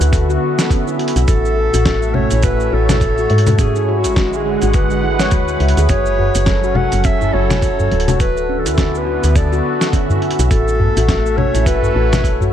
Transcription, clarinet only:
Already playing: B4
1.28 A4
2.15 C#5
2.44 B4
2.73 A4
3.60 G#4
3.98 F#4
4.36 G#4
4.75 B4
5.89 C#5
6.76 F#5
7.05 E5
7.34 C#5
8.20 B4
8.59 A4
8.67 B4
8.74 A4
8.97 B4
9.36 D5
10.50 A4
11.37 C#5
11.67 B4

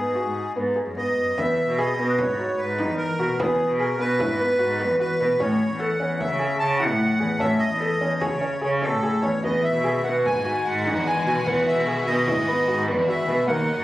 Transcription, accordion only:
Already playing: G#4
0.97 D#5
1.37 E5
1.78 D#5
2.19 C#5
2.58 B4
2.97 A#4
3.39 G#4
3.79 A#4
4.00 B4
5.00 B4
5.39 C#5
5.79 F#5
6.20 E5
6.59 A5
6.78 F#5
7.39 E5
7.59 D#5
8.20 C#5
8.61 C#5
8.81 A4
9.21 C#5
9.43 D#5
9.64 E5
10.04 F#5
10.25 G#5
10.65 F#5
11.06 G#5
11.25 G#5
11.45 F#5
11.67 E5
12.07 D#5
13.08 E5
13.47 F#5

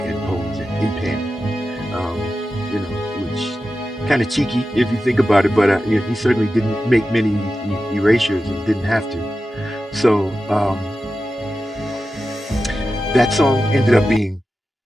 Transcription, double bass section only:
Already playing: G#1
0.66 G#1
1.04 G#1
1.40 G#1
1.78 G#1
2.14 G#1
2.52 G#1
2.89 G#1
3.26 G#1
3.63 G#1
4.00 G#1
4.36 G#1
4.74 G#1
5.12 G#1
5.49 G#1
5.86 G#1
6.22 G#1
6.60 G#1
6.96 G#1
7.32 G#1
7.70 G#1
8.08 G#1
8.44 G#1
8.81 G#1
9.18 G#1
9.55 G#1
9.92 G#1
10.30 G#1
10.66 G#1
11.04 G#1
11.41 G#1
11.76 G#1
12.15 G#1
12.52 G#1

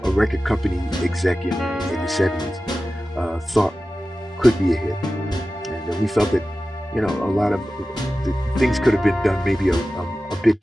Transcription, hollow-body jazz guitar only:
1.51 A#3 F4 G#4
5.03 D#3 A3 D4
7.07 G3 C4 D4
8.55 G3 C4

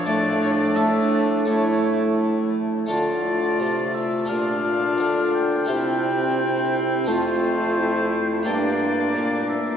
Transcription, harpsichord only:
0.04 A2 D4 E4 A4
0.74 D4 E4 A4
1.45 A3 E4 A4
2.86 A3 F4 A4
2.91 D3
3.60 C3
4.25 A#2 D4 F4 A#4
4.98 D3
5.65 C3 C4 E4 G4
7.04 F3 C4 A4
7.08 F2
8.43 G2 A#3 D4 G4
9.15 A#2

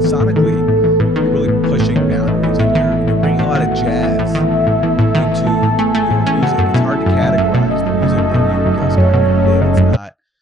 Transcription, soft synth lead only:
Already playing: A4
0.36 A4
1.00 B4
1.96 C#5
2.27 D#5
2.59 E5
3.23 F#5
3.87 E5
5.46 A5
5.79 G#5
6.42 F#5
6.74 E5
7.70 D#5
8.97 C#5
9.61 D#5
9.93 C#5

